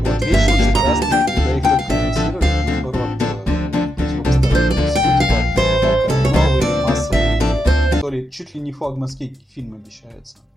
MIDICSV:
0, 0, Header, 1, 4, 480
1, 0, Start_track
1, 0, Key_signature, -1, "minor"
1, 0, Tempo, 262352
1, 558, Time_signature, 4, 2, 24, 8
1, 14664, End_track
2, 0, Start_track
2, 0, Title_t, "Steel-string acoustic guitar"
2, 0, Program_c, 0, 25
2, 396, Note_on_c, 0, 72, 57
2, 584, Note_off_c, 0, 72, 0
2, 615, Note_on_c, 0, 76, 86
2, 847, Note_off_c, 0, 76, 0
2, 877, Note_on_c, 0, 77, 80
2, 1305, Note_off_c, 0, 77, 0
2, 1372, Note_on_c, 0, 82, 85
2, 1793, Note_off_c, 0, 82, 0
2, 1862, Note_on_c, 0, 81, 81
2, 2045, Note_off_c, 0, 81, 0
2, 2045, Note_on_c, 0, 79, 74
2, 2308, Note_off_c, 0, 79, 0
2, 2330, Note_on_c, 0, 77, 83
2, 2752, Note_off_c, 0, 77, 0
2, 3011, Note_on_c, 0, 79, 78
2, 3261, Note_off_c, 0, 79, 0
2, 3268, Note_on_c, 0, 77, 67
2, 3461, Note_off_c, 0, 77, 0
2, 3476, Note_on_c, 0, 76, 84
2, 4164, Note_off_c, 0, 76, 0
2, 4432, Note_on_c, 0, 77, 78
2, 5123, Note_off_c, 0, 77, 0
2, 8105, Note_on_c, 0, 69, 70
2, 8280, Note_off_c, 0, 69, 0
2, 8323, Note_on_c, 0, 72, 83
2, 8543, Note_off_c, 0, 72, 0
2, 8609, Note_on_c, 0, 74, 71
2, 9057, Note_off_c, 0, 74, 0
2, 9064, Note_on_c, 0, 79, 85
2, 9480, Note_off_c, 0, 79, 0
2, 9519, Note_on_c, 0, 77, 92
2, 10191, Note_off_c, 0, 77, 0
2, 10198, Note_on_c, 0, 72, 85
2, 11074, Note_off_c, 0, 72, 0
2, 11156, Note_on_c, 0, 69, 83
2, 11424, Note_off_c, 0, 69, 0
2, 11429, Note_on_c, 0, 73, 82
2, 11513, Note_off_c, 0, 73, 0
2, 11634, Note_on_c, 0, 72, 73
2, 12065, Note_off_c, 0, 72, 0
2, 12102, Note_on_c, 0, 74, 82
2, 12985, Note_off_c, 0, 74, 0
2, 13035, Note_on_c, 0, 76, 86
2, 13532, Note_off_c, 0, 76, 0
2, 13550, Note_on_c, 0, 74, 70
2, 13982, Note_off_c, 0, 74, 0
2, 14037, Note_on_c, 0, 72, 82
2, 14466, Note_off_c, 0, 72, 0
2, 14493, Note_on_c, 0, 77, 69
2, 14664, Note_off_c, 0, 77, 0
2, 14664, End_track
3, 0, Start_track
3, 0, Title_t, "Steel-string acoustic guitar"
3, 0, Program_c, 1, 25
3, 89, Note_on_c, 1, 50, 75
3, 90, Note_on_c, 1, 53, 74
3, 106, Note_on_c, 1, 60, 79
3, 108, Note_on_c, 1, 62, 73
3, 109, Note_on_c, 1, 69, 87
3, 275, Note_off_c, 1, 50, 0
3, 276, Note_off_c, 1, 53, 0
3, 284, Note_off_c, 1, 60, 0
3, 285, Note_off_c, 1, 62, 0
3, 285, Note_off_c, 1, 69, 0
3, 578, Note_on_c, 1, 50, 60
3, 583, Note_on_c, 1, 53, 62
3, 589, Note_on_c, 1, 58, 65
3, 597, Note_on_c, 1, 62, 65
3, 602, Note_on_c, 1, 67, 63
3, 908, Note_off_c, 1, 50, 0
3, 910, Note_off_c, 1, 53, 0
3, 913, Note_off_c, 1, 58, 0
3, 917, Note_off_c, 1, 62, 0
3, 919, Note_off_c, 1, 67, 0
3, 1062, Note_on_c, 1, 50, 60
3, 1072, Note_on_c, 1, 53, 70
3, 1085, Note_on_c, 1, 58, 76
3, 1087, Note_on_c, 1, 67, 68
3, 1088, Note_on_c, 1, 62, 71
3, 1242, Note_off_c, 1, 50, 0
3, 1247, Note_off_c, 1, 53, 0
3, 1254, Note_off_c, 1, 58, 0
3, 1255, Note_off_c, 1, 62, 0
3, 1255, Note_off_c, 1, 67, 0
3, 1547, Note_on_c, 1, 50, 54
3, 1560, Note_on_c, 1, 53, 50
3, 1564, Note_on_c, 1, 58, 50
3, 1567, Note_on_c, 1, 62, 57
3, 1576, Note_on_c, 1, 67, 58
3, 1872, Note_off_c, 1, 50, 0
3, 1879, Note_off_c, 1, 53, 0
3, 1881, Note_off_c, 1, 58, 0
3, 1882, Note_off_c, 1, 62, 0
3, 1887, Note_off_c, 1, 67, 0
3, 2019, Note_on_c, 1, 50, 73
3, 2025, Note_on_c, 1, 53, 78
3, 2034, Note_on_c, 1, 58, 74
3, 2038, Note_on_c, 1, 67, 77
3, 2043, Note_on_c, 1, 62, 80
3, 2201, Note_off_c, 1, 50, 0
3, 2204, Note_off_c, 1, 53, 0
3, 2208, Note_off_c, 1, 58, 0
3, 2210, Note_off_c, 1, 67, 0
3, 2213, Note_off_c, 1, 62, 0
3, 2485, Note_on_c, 1, 50, 62
3, 2489, Note_on_c, 1, 53, 59
3, 2498, Note_on_c, 1, 60, 65
3, 2502, Note_on_c, 1, 62, 65
3, 2507, Note_on_c, 1, 69, 77
3, 2821, Note_off_c, 1, 50, 0
3, 2824, Note_off_c, 1, 53, 0
3, 2828, Note_off_c, 1, 60, 0
3, 2830, Note_off_c, 1, 62, 0
3, 2832, Note_off_c, 1, 69, 0
3, 2984, Note_on_c, 1, 50, 69
3, 2987, Note_on_c, 1, 60, 67
3, 2989, Note_on_c, 1, 53, 63
3, 2995, Note_on_c, 1, 62, 70
3, 3004, Note_on_c, 1, 69, 74
3, 3164, Note_off_c, 1, 50, 0
3, 3165, Note_off_c, 1, 60, 0
3, 3166, Note_off_c, 1, 53, 0
3, 3169, Note_off_c, 1, 62, 0
3, 3174, Note_off_c, 1, 69, 0
3, 3457, Note_on_c, 1, 50, 54
3, 3465, Note_on_c, 1, 60, 51
3, 3469, Note_on_c, 1, 53, 55
3, 3469, Note_on_c, 1, 62, 67
3, 3476, Note_on_c, 1, 69, 60
3, 3788, Note_off_c, 1, 50, 0
3, 3792, Note_off_c, 1, 60, 0
3, 3794, Note_off_c, 1, 53, 0
3, 3794, Note_off_c, 1, 62, 0
3, 3798, Note_off_c, 1, 69, 0
3, 3944, Note_on_c, 1, 53, 70
3, 3946, Note_on_c, 1, 50, 75
3, 3956, Note_on_c, 1, 60, 85
3, 3960, Note_on_c, 1, 69, 86
3, 3964, Note_on_c, 1, 62, 77
3, 4124, Note_off_c, 1, 53, 0
3, 4125, Note_off_c, 1, 50, 0
3, 4130, Note_off_c, 1, 60, 0
3, 4132, Note_off_c, 1, 69, 0
3, 4134, Note_off_c, 1, 62, 0
3, 4407, Note_on_c, 1, 50, 63
3, 4410, Note_on_c, 1, 53, 64
3, 4416, Note_on_c, 1, 60, 57
3, 4427, Note_on_c, 1, 62, 65
3, 4429, Note_on_c, 1, 69, 79
3, 4743, Note_off_c, 1, 50, 0
3, 4745, Note_off_c, 1, 53, 0
3, 4748, Note_off_c, 1, 60, 0
3, 4753, Note_off_c, 1, 62, 0
3, 4754, Note_off_c, 1, 69, 0
3, 4887, Note_on_c, 1, 53, 69
3, 4889, Note_on_c, 1, 50, 62
3, 4897, Note_on_c, 1, 60, 73
3, 4902, Note_on_c, 1, 62, 68
3, 4902, Note_on_c, 1, 69, 66
3, 5076, Note_off_c, 1, 53, 0
3, 5077, Note_off_c, 1, 50, 0
3, 5081, Note_off_c, 1, 60, 0
3, 5083, Note_off_c, 1, 62, 0
3, 5083, Note_off_c, 1, 69, 0
3, 5368, Note_on_c, 1, 50, 59
3, 5372, Note_on_c, 1, 53, 51
3, 5374, Note_on_c, 1, 60, 51
3, 5382, Note_on_c, 1, 69, 54
3, 5386, Note_on_c, 1, 62, 54
3, 5704, Note_off_c, 1, 50, 0
3, 5706, Note_off_c, 1, 53, 0
3, 5707, Note_off_c, 1, 60, 0
3, 5710, Note_off_c, 1, 69, 0
3, 5713, Note_off_c, 1, 62, 0
3, 5851, Note_on_c, 1, 50, 80
3, 5855, Note_on_c, 1, 53, 71
3, 5859, Note_on_c, 1, 60, 75
3, 5866, Note_on_c, 1, 62, 92
3, 5874, Note_on_c, 1, 69, 83
3, 6038, Note_off_c, 1, 50, 0
3, 6040, Note_off_c, 1, 53, 0
3, 6042, Note_off_c, 1, 60, 0
3, 6045, Note_off_c, 1, 62, 0
3, 6049, Note_off_c, 1, 69, 0
3, 6339, Note_on_c, 1, 50, 62
3, 6346, Note_on_c, 1, 53, 62
3, 6359, Note_on_c, 1, 60, 65
3, 6360, Note_on_c, 1, 62, 60
3, 6369, Note_on_c, 1, 69, 56
3, 6669, Note_off_c, 1, 50, 0
3, 6673, Note_off_c, 1, 53, 0
3, 6679, Note_off_c, 1, 60, 0
3, 6680, Note_off_c, 1, 62, 0
3, 6684, Note_off_c, 1, 69, 0
3, 6817, Note_on_c, 1, 50, 64
3, 6827, Note_on_c, 1, 53, 69
3, 6832, Note_on_c, 1, 60, 71
3, 6841, Note_on_c, 1, 62, 78
3, 6843, Note_on_c, 1, 69, 68
3, 7001, Note_off_c, 1, 50, 0
3, 7006, Note_off_c, 1, 53, 0
3, 7008, Note_off_c, 1, 60, 0
3, 7013, Note_off_c, 1, 62, 0
3, 7014, Note_off_c, 1, 69, 0
3, 7285, Note_on_c, 1, 50, 61
3, 7300, Note_on_c, 1, 53, 60
3, 7302, Note_on_c, 1, 60, 55
3, 7305, Note_on_c, 1, 62, 50
3, 7311, Note_on_c, 1, 69, 60
3, 7622, Note_off_c, 1, 50, 0
3, 7630, Note_off_c, 1, 53, 0
3, 7631, Note_off_c, 1, 60, 0
3, 7632, Note_off_c, 1, 62, 0
3, 7635, Note_off_c, 1, 69, 0
3, 7769, Note_on_c, 1, 53, 75
3, 7774, Note_on_c, 1, 50, 80
3, 7777, Note_on_c, 1, 60, 75
3, 7787, Note_on_c, 1, 62, 66
3, 7795, Note_on_c, 1, 69, 81
3, 7957, Note_off_c, 1, 53, 0
3, 7959, Note_off_c, 1, 50, 0
3, 7961, Note_off_c, 1, 60, 0
3, 7966, Note_off_c, 1, 62, 0
3, 7970, Note_off_c, 1, 69, 0
3, 8238, Note_on_c, 1, 50, 64
3, 8248, Note_on_c, 1, 53, 64
3, 8253, Note_on_c, 1, 58, 60
3, 8261, Note_on_c, 1, 62, 59
3, 8266, Note_on_c, 1, 69, 75
3, 8579, Note_off_c, 1, 50, 0
3, 8584, Note_off_c, 1, 53, 0
3, 8586, Note_off_c, 1, 58, 0
3, 8591, Note_off_c, 1, 62, 0
3, 8593, Note_off_c, 1, 69, 0
3, 8721, Note_on_c, 1, 50, 65
3, 8732, Note_on_c, 1, 53, 62
3, 8736, Note_on_c, 1, 58, 65
3, 8742, Note_on_c, 1, 69, 65
3, 8744, Note_on_c, 1, 62, 69
3, 8913, Note_off_c, 1, 50, 0
3, 8918, Note_off_c, 1, 53, 0
3, 8920, Note_off_c, 1, 58, 0
3, 8923, Note_off_c, 1, 69, 0
3, 8924, Note_off_c, 1, 62, 0
3, 9200, Note_on_c, 1, 50, 51
3, 9210, Note_on_c, 1, 53, 60
3, 9215, Note_on_c, 1, 58, 54
3, 9220, Note_on_c, 1, 62, 62
3, 9229, Note_on_c, 1, 69, 57
3, 9540, Note_off_c, 1, 50, 0
3, 9545, Note_off_c, 1, 53, 0
3, 9547, Note_off_c, 1, 58, 0
3, 9550, Note_off_c, 1, 62, 0
3, 9554, Note_off_c, 1, 69, 0
3, 9674, Note_on_c, 1, 50, 77
3, 9687, Note_on_c, 1, 53, 67
3, 9691, Note_on_c, 1, 58, 73
3, 9695, Note_on_c, 1, 62, 82
3, 9700, Note_on_c, 1, 69, 80
3, 9869, Note_off_c, 1, 50, 0
3, 9876, Note_off_c, 1, 53, 0
3, 9878, Note_off_c, 1, 58, 0
3, 9880, Note_off_c, 1, 62, 0
3, 9882, Note_off_c, 1, 69, 0
3, 10166, Note_on_c, 1, 52, 64
3, 10171, Note_on_c, 1, 55, 61
3, 10178, Note_on_c, 1, 61, 64
3, 10186, Note_on_c, 1, 64, 64
3, 10187, Note_on_c, 1, 69, 68
3, 10503, Note_off_c, 1, 52, 0
3, 10505, Note_off_c, 1, 55, 0
3, 10509, Note_off_c, 1, 61, 0
3, 10513, Note_off_c, 1, 64, 0
3, 10513, Note_off_c, 1, 69, 0
3, 10646, Note_on_c, 1, 52, 54
3, 10648, Note_on_c, 1, 55, 74
3, 10659, Note_on_c, 1, 61, 68
3, 10666, Note_on_c, 1, 64, 64
3, 10668, Note_on_c, 1, 69, 76
3, 10835, Note_off_c, 1, 52, 0
3, 10836, Note_off_c, 1, 55, 0
3, 10842, Note_off_c, 1, 61, 0
3, 10845, Note_off_c, 1, 64, 0
3, 10846, Note_off_c, 1, 69, 0
3, 11123, Note_on_c, 1, 52, 53
3, 11131, Note_on_c, 1, 55, 57
3, 11135, Note_on_c, 1, 61, 52
3, 11137, Note_on_c, 1, 64, 56
3, 11142, Note_on_c, 1, 69, 55
3, 11461, Note_off_c, 1, 52, 0
3, 11465, Note_off_c, 1, 55, 0
3, 11467, Note_off_c, 1, 61, 0
3, 11468, Note_off_c, 1, 64, 0
3, 11471, Note_off_c, 1, 69, 0
3, 11585, Note_on_c, 1, 52, 78
3, 11588, Note_on_c, 1, 55, 71
3, 11599, Note_on_c, 1, 61, 83
3, 11600, Note_on_c, 1, 64, 90
3, 11609, Note_on_c, 1, 69, 92
3, 11785, Note_off_c, 1, 52, 0
3, 11786, Note_off_c, 1, 55, 0
3, 11791, Note_off_c, 1, 61, 0
3, 11792, Note_off_c, 1, 64, 0
3, 11796, Note_off_c, 1, 69, 0
3, 12076, Note_on_c, 1, 50, 59
3, 12091, Note_on_c, 1, 53, 60
3, 12093, Note_on_c, 1, 62, 61
3, 12094, Note_on_c, 1, 60, 63
3, 12098, Note_on_c, 1, 69, 73
3, 12417, Note_off_c, 1, 50, 0
3, 12425, Note_off_c, 1, 53, 0
3, 12426, Note_off_c, 1, 60, 0
3, 12426, Note_off_c, 1, 62, 0
3, 12428, Note_off_c, 1, 69, 0
3, 12570, Note_on_c, 1, 53, 66
3, 12572, Note_on_c, 1, 50, 68
3, 12581, Note_on_c, 1, 60, 84
3, 12581, Note_on_c, 1, 62, 68
3, 12587, Note_on_c, 1, 69, 81
3, 12757, Note_off_c, 1, 53, 0
3, 12758, Note_off_c, 1, 50, 0
3, 12762, Note_off_c, 1, 60, 0
3, 12762, Note_off_c, 1, 62, 0
3, 12766, Note_off_c, 1, 69, 0
3, 13060, Note_on_c, 1, 50, 63
3, 13063, Note_on_c, 1, 60, 61
3, 13067, Note_on_c, 1, 53, 64
3, 13068, Note_on_c, 1, 62, 56
3, 13081, Note_on_c, 1, 69, 63
3, 13389, Note_off_c, 1, 50, 0
3, 13391, Note_off_c, 1, 60, 0
3, 13393, Note_off_c, 1, 53, 0
3, 13393, Note_off_c, 1, 62, 0
3, 13400, Note_off_c, 1, 69, 0
3, 13538, Note_on_c, 1, 50, 74
3, 13542, Note_on_c, 1, 53, 83
3, 13547, Note_on_c, 1, 60, 70
3, 13549, Note_on_c, 1, 62, 83
3, 13561, Note_on_c, 1, 69, 85
3, 13721, Note_off_c, 1, 50, 0
3, 13723, Note_off_c, 1, 53, 0
3, 13725, Note_off_c, 1, 60, 0
3, 13726, Note_off_c, 1, 62, 0
3, 13732, Note_off_c, 1, 69, 0
3, 13990, Note_on_c, 1, 50, 59
3, 14003, Note_on_c, 1, 53, 61
3, 14010, Note_on_c, 1, 60, 66
3, 14011, Note_on_c, 1, 62, 71
3, 14022, Note_on_c, 1, 69, 65
3, 14334, Note_off_c, 1, 50, 0
3, 14340, Note_off_c, 1, 53, 0
3, 14344, Note_off_c, 1, 60, 0
3, 14344, Note_off_c, 1, 62, 0
3, 14350, Note_off_c, 1, 69, 0
3, 14473, Note_on_c, 1, 50, 62
3, 14479, Note_on_c, 1, 53, 63
3, 14482, Note_on_c, 1, 60, 66
3, 14492, Note_on_c, 1, 62, 74
3, 14495, Note_on_c, 1, 69, 65
3, 14664, Note_off_c, 1, 50, 0
3, 14664, Note_off_c, 1, 53, 0
3, 14664, Note_off_c, 1, 60, 0
3, 14664, Note_off_c, 1, 62, 0
3, 14664, Note_off_c, 1, 69, 0
3, 14664, End_track
4, 0, Start_track
4, 0, Title_t, "Upright bass"
4, 0, Program_c, 2, 32
4, 0, Note_on_c, 2, 33, 65
4, 366, Note_off_c, 2, 33, 0
4, 557, Note_on_c, 2, 31, 83
4, 1326, Note_off_c, 2, 31, 0
4, 1517, Note_on_c, 2, 38, 62
4, 2286, Note_off_c, 2, 38, 0
4, 2498, Note_on_c, 2, 38, 82
4, 3259, Note_off_c, 2, 38, 0
4, 3436, Note_on_c, 2, 33, 70
4, 4206, Note_off_c, 2, 33, 0
4, 4406, Note_on_c, 2, 38, 83
4, 5172, Note_off_c, 2, 38, 0
4, 5373, Note_on_c, 2, 33, 71
4, 6137, Note_off_c, 2, 33, 0
4, 6334, Note_on_c, 2, 38, 85
4, 7097, Note_off_c, 2, 38, 0
4, 7270, Note_on_c, 2, 38, 65
4, 7683, Note_off_c, 2, 38, 0
4, 7766, Note_on_c, 2, 36, 76
4, 8172, Note_off_c, 2, 36, 0
4, 8222, Note_on_c, 2, 34, 76
4, 8614, Note_off_c, 2, 34, 0
4, 8709, Note_on_c, 2, 38, 79
4, 9122, Note_off_c, 2, 38, 0
4, 9178, Note_on_c, 2, 36, 60
4, 9596, Note_off_c, 2, 36, 0
4, 9669, Note_on_c, 2, 34, 76
4, 10082, Note_off_c, 2, 34, 0
4, 10149, Note_on_c, 2, 33, 71
4, 10922, Note_off_c, 2, 33, 0
4, 11114, Note_on_c, 2, 36, 68
4, 11525, Note_off_c, 2, 36, 0
4, 11593, Note_on_c, 2, 37, 81
4, 12004, Note_off_c, 2, 37, 0
4, 12062, Note_on_c, 2, 38, 78
4, 12837, Note_off_c, 2, 38, 0
4, 13014, Note_on_c, 2, 33, 76
4, 13792, Note_off_c, 2, 33, 0
4, 14003, Note_on_c, 2, 38, 78
4, 14664, Note_off_c, 2, 38, 0
4, 14664, End_track
0, 0, End_of_file